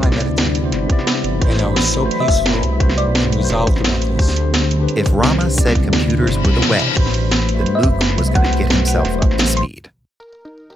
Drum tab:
CC |----------------|----------------|----------------|----------------|
HH |x-x-x-x-x-x-x-x-|x-x-x-x-x-x-x-x-|x-x-x-x-x-x-x-x-|x-x-x-x-x-x-x-x-|
SD |-o--oo--o--oo---|-o--o-------oo--|-o--oo--o--oo---|-o--o-------oo--|
BD |o---------o-----|o---------o-----|o---------o-----|o---------o-----|

CC |----------------|x---------------|----------------|
HH |x-x-x-x-x-x-x-x-|x-x-x-x-x-x-x-x-|x-x-x-o-x-x-x-x-|
SD |-o--oo--o--oo---|-o--o-------oo--|-o--oo--o--oo---|
BD |o-o-------o-----|o---------o-----|o---------o-----|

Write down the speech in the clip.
I meditated, and I was so peaceful and resolved about this. If Rama said computers were the way, then Luke was going to get himself up to speed.